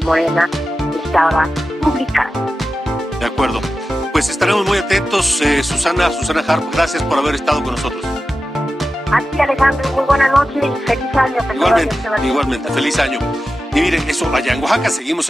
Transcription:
0.02 D2 D3 A3 D4 F4 A4, kick, crash
0.15 D4
0.27 D3 A3 D4 F4 A4, closed hi-hat
0.40 A4, closed hi-hat
0.53 D2 D5, snare, clap, closed hi-hat
0.66 F5
0.79 D3 A3 D4 F4 A4 D5, kick, closed hi-hat
0.92 A4, closed hi-hat
1.05 D2 F4, closed hi-hat
1.18 D4
1.31 D2 A3 D4 F4 C5, kick, closed hi-hat
1.44 D2 D4, closed hi-hat
1.57 D2 F4, snare, clap, closed hi-hat
1.70 A4
1.82 D2 A3 D4 F4 A4 D5, kick, open hi-hat
1.96 F5, closed hi-hat
2.09 A1 A3 C4 G4, kick, closed hi-hat
2.22 C4
2.34 A2 C4 E4 G4 A4, closed hi-hat
2.47 A4, closed hi-hat
2.60 A1 C5, snare, clap, closed hi-hat
2.73 G5
2.86 A2 C4 E4 G4 A4 C5, kick, closed hi-hat
2.99 A4, closed hi-hat
3.12 A1 G4, closed hi-hat
3.25 C4
3.38 A1 A3 C4 E4 G4 A4, kick, closed hi-hat
3.51 A1 C4, closed hi-hat
3.64 A1 G4, snare, clap, closed hi-hat
3.77 A4
3.90 A1 C4 E4 G4 A4 C5, open hi-hat
4.03 G5, closed hi-hat
4.15 A#1 A#3 D4 F4, kick, closed hi-hat
4.29 D4
4.41 A#2 A#3 D4 F4 A#4, closed hi-hat
4.54 A#4, closed hi-hat
4.67 A#1 D5, snare, clap, closed hi-hat
4.80 F5
4.93 A#2 A#3 D4 F4 A#4 D5, kick, closed hi-hat
5.06 A#4, closed hi-hat
5.19 A#1 F4, closed hi-hat
5.32 D4
5.45 A#1 A#3 D4 F4 A4, kick, closed hi-hat
5.58 A#1 D4, closed hi-hat
5.71 A#1 F4, snare, clap, closed hi-hat
5.84 A#4
5.96 A#1 A#3 D4 F4 A#4 D5, kick, open hi-hat
6.09 F5, closed hi-hat
6.22 A1 A3 C4, kick, closed hi-hat
6.35 C4
6.48 A2 A3 C4 F4 A4, closed hi-hat
6.61 A4, closed hi-hat
6.74 A1 C5, snare, clap, closed hi-hat
6.87 F5
7.00 A2 A3 C4 F4 A4 C5, kick, closed hi-hat
7.13 A4, closed hi-hat
7.26 A1 F4, closed hi-hat
7.39 C4
7.51 A1 A3 C4 F4 A4, kick, closed hi-hat
7.64 A1 C4, closed hi-hat
7.77 A1 F4, snare, clap, closed hi-hat
7.90 A4
8.03 A1 A3 C4 F4 A4 C5, open hi-hat
8.16 F5, closed hi-hat
8.29 D2 D3 A3 D4 A4, kick, closed hi-hat
8.42 D4
8.55 D3 A3 D4 F4 A4, closed hi-hat
8.68 A4, closed hi-hat
8.81 D2 D5, snare, clap, closed hi-hat
8.94 F5
9.07 D3 A3 D4 F4 A4 D5, kick, closed hi-hat
9.20 A4, closed hi-hat
9.33 D2 F4, closed hi-hat
9.46 D4
9.58 D2 A3 D4 F4 A4, kick, closed hi-hat
9.71 D2 D4, closed hi-hat
9.84 D2 F4, snare, clap, closed hi-hat
9.97 A4
10.10 D2 A3 D4 F4 A4 D5, kick, open hi-hat
10.23 F5, closed hi-hat
10.36 A1 A3 C4 G4, kick, closed hi-hat
10.49 C4
10.62 A2 C4 E4 G4 A4, closed hi-hat
10.75 A4, closed hi-hat
10.88 A1 C5, snare, clap, closed hi-hat
11.01 G5
11.14 A2 C4 E4 G4 A4 C5, kick, closed hi-hat
11.26 A4, closed hi-hat
11.39 A1 G4, closed hi-hat
11.52 C4
11.65 A1 A3 C4 E4 G4 A4, kick, closed hi-hat
11.78 A1 C4, closed hi-hat
11.91 A1 G4, snare, clap, closed hi-hat
12.04 A4
12.17 A1 C4 E4 G4 A4 C5, open hi-hat
12.30 G5, closed hi-hat
12.43 A#1 A#3 D4 F4, kick, closed hi-hat
12.56 D4
12.69 A#2 A#3 D4 F4 A#4, closed hi-hat
12.82 A#4, closed hi-hat
12.94 A#1 D5, snare, clap, closed hi-hat
13.07 F5
13.21 A#2 A#3 D4 F4 A4 D5, kick, closed hi-hat
13.33 A#4, closed hi-hat
13.46 A#1 F4, closed hi-hat
13.59 D4
13.72 A#1 A#3 D4 F4 G4, kick, closed hi-hat
13.85 A#1 D4, closed hi-hat
13.98 A#1 F4, snare, clap, closed hi-hat
14.11 A#4
14.24 A#1 A#3 D4 F4 A4 D5, kick, open hi-hat
14.37 F5, closed hi-hat
14.50 A1 A3 C4, kick, closed hi-hat
14.63 C4
14.76 A2 A3 C4 F4 A4, closed hi-hat
14.89 A4, closed hi-hat

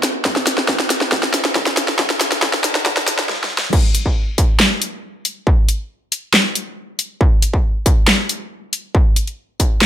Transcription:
0.03 snare, closed hi-hat
0.25 kick, snare
0.36 snare
0.47 snare, closed hi-hat
0.58 snare
0.69 kick, snare
0.80 snare
0.90 snare, closed hi-hat
1.01 snare
1.12 kick, snare
1.23 snare
1.34 snare, closed hi-hat
1.45 snare
1.55 kick, snare
1.67 snare
1.77 snare, closed hi-hat
1.88 snare
1.99 kick, snare
2.10 snare
2.21 snare, closed hi-hat
2.32 snare, closed hi-hat
2.42 kick, snare
2.53 snare
2.64 snare, closed hi-hat
2.75 snare
2.86 kick, snare
2.97 snare
3.08 snare, closed hi-hat
3.19 snare
3.29 snare
3.44 snare
3.58 snare
3.73 kick, crash
3.95 closed hi-hat
4.06 kick
4.38 kick, closed hi-hat
4.60 snare, clap
4.82 closed hi-hat
5.25 closed hi-hat
5.47 kick
5.69 closed hi-hat
6.12 closed hi-hat
6.34 snare, clap
6.55 closed hi-hat
6.99 closed hi-hat
7.21 kick
7.42 closed hi-hat
7.54 kick
7.86 kick, closed hi-hat
8.08 snare, clap
8.29 closed hi-hat
8.73 closed hi-hat
8.95 kick
9.16 closed hi-hat
9.27 closed hi-hat
9.60 kick, closed hi-hat
9.82 snare, clap

